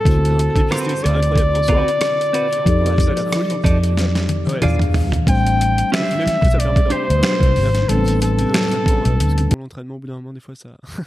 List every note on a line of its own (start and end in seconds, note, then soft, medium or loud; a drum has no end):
0.00 0.73 A4 medium
0.04 0.48 D2 medium
0.04 2.62 D3 medium
0.04 2.62 C4 medium
0.04 2.63 E4 medium
0.04 2.63 F#4 medium
0.04 kick loud
0.04 closed hi-hat medium
0.09 2.64 C5 medium
0.25 closed hi-hat soft
0.39 closed hi-hat medium
0.56 kick medium
0.56 closed hi-hat soft
0.71 0.92 C4 medium
0.71 0.92 F#4 medium
0.71 0.93 B4 medium
0.71 1.05 C5 medium
0.71 cross-stick loud
0.71 closed hi-hat medium
0.89 closed hi-hat medium
1.03 1.83 D2 medium
1.03 4.62 D5 loud
1.03 cross-stick soft
1.03 closed hi-hat medium
1.23 closed hi-hat soft
1.36 muted clean electric guitar stroke soft
1.36 kick medium
1.36 closed hi-hat medium
1.55 closed hi-hat soft
1.68 1.89 C4 medium
1.68 1.90 F#4 medium
1.68 1.90 B4 medium
1.68 kick medium
1.68 closed hi-hat medium
1.88 closed hi-hat soft
2.01 cross-stick loud
2.01 closed hi-hat medium
2.21 closed hi-hat soft
2.33 2.46 C4 medium
2.33 2.47 F#4 medium
2.33 2.47 B4 medium
2.33 closed hi-hat medium
2.53 closed hi-hat soft
2.65 3.09 F2 loud
2.65 4.57 F3 medium
2.65 4.58 D#4 medium
2.65 4.59 G4 medium
2.65 4.59 A4 medium
2.65 kick loud
2.65 closed hi-hat medium
2.70 4.60 D5 medium
2.86 closed hi-hat medium
2.98 kick medium
2.98 closed hi-hat medium
3.17 closed hi-hat soft
3.32 cross-stick medium
3.32 closed hi-hat medium
3.50 closed hi-hat soft
3.64 4.44 F2 medium
3.64 3.77 D#4 medium
3.64 3.77 A4 medium
3.64 3.77 D5 medium
3.64 kick medium
3.64 cross-stick soft
3.64 closed hi-hat medium
3.83 closed hi-hat soft
3.97 snare medium
3.97 closed hi-hat medium
4.15 snare soft
4.15 closed hi-hat soft
4.29 closed hi-hat medium
4.29 high tom medium
4.47 closed hi-hat soft
4.47 high tom medium
4.62 5.18 E2 medium
4.62 5.27 E3 medium
4.62 5.28 D4 medium
4.62 4.78 F4 loud
4.62 4.79 G#4 loud
4.62 5.28 G#4 medium
4.62 4.79 D5 loud
4.62 5.28 F5 medium
4.62 closed hi-hat medium
4.62 mid tom medium
4.79 closed hi-hat soft
4.79 mid tom medium
4.94 floor tom medium
4.94 open hi-hat soft
5.12 closed hi-hat medium
5.12 floor tom medium
5.26 5.82 A1 loud
5.26 7.84 G3 medium
5.26 7.83 A3 medium
5.26 7.85 C4 medium
5.26 7.85 D4 medium
5.26 5.89 G5 loud
5.26 kick loud
5.26 closed hi-hat medium
5.30 7.86 C5 medium
5.47 closed hi-hat medium
5.61 closed hi-hat medium
5.78 closed hi-hat medium
5.92 6.13 D4 medium
5.92 6.14 G4 medium
5.92 6.14 C5 loud
5.92 6.61 E5 loud
5.92 finger snap medium
5.92 snare loud
5.92 closed hi-hat medium
6.11 closed hi-hat soft
6.26 muted fingered electric bass stroke medium
6.26 snare soft
6.26 closed hi-hat medium
6.42 6.82 B1 medium
6.42 kick loud
6.42 closed hi-hat soft
6.58 6.94 D5 medium
6.58 muted clean electric guitar stroke soft
6.58 closed hi-hat medium
6.76 kick loud
6.76 closed hi-hat soft
6.90 7.06 D4 medium
6.90 7.07 G4 medium
6.90 7.07 C5 loud
6.90 7.90 C5 loud
6.90 muted fingered electric bass stroke soft
6.90 closed hi-hat medium
7.10 7.21 D2 medium
7.10 closed hi-hat medium
7.23 7.39 D4 loud
7.23 7.39 G4 medium
7.23 7.40 C5 loud
7.23 finger snap medium
7.23 snare loud
7.23 closed hi-hat medium
7.40 7.59 C2 medium
7.40 kick medium
7.40 closed hi-hat soft
7.56 7.84 G#1 loud
7.56 open hi-hat soft
7.75 snare soft
7.75 closed hi-hat medium
7.87 8.43 A1 loud
7.87 9.47 A2 medium
7.87 9.48 G3 medium
7.87 7.96 B3 soft
7.87 9.49 D4 medium
7.87 8.21 A4 medium
7.87 closed hi-hat medium
7.92 9.50 B4 medium
7.96 9.51 C4 medium
8.08 closed hi-hat medium
8.22 9.54 A4 medium
8.22 closed hi-hat medium
8.39 closed hi-hat soft
8.54 finger snap medium
8.54 snare loud
8.54 closed hi-hat medium
8.72 closed hi-hat medium
8.86 muted fingered electric bass stroke soft
8.86 kick medium
8.86 closed hi-hat medium
9.05 9.17 B1 medium
9.05 closed hi-hat soft
9.20 9.47 D2 loud
9.20 closed hi-hat medium
9.38 closed hi-hat soft
9.51 closed hi-hat medium